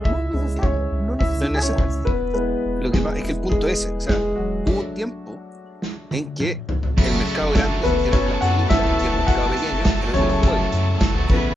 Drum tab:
CC |----------------|----------------|x---------------|x---------------|
HH |----------------|----------------|----------------|--x-x-xxx-x-x-x-|
SD |----------------|----o-------o---|--------o-------|----o-------o---|
T1 |----------------|----------------|----------o-----|----------------|
T2 |----------------|----------------|------------o---|----------------|
FT |----------------|----------------|--------------oo|------o------o-o|
BD |o---o---o---o-o-|----o---o---o---|o---------------|o---o---o---o---|

CC |--------------x-|
HH |x-x-x-xxx-x-x---|
SD |----o-------o---|
T1 |----------------|
T2 |----------------|
FT |------o------o--|
BD |o---o---o---o-o-|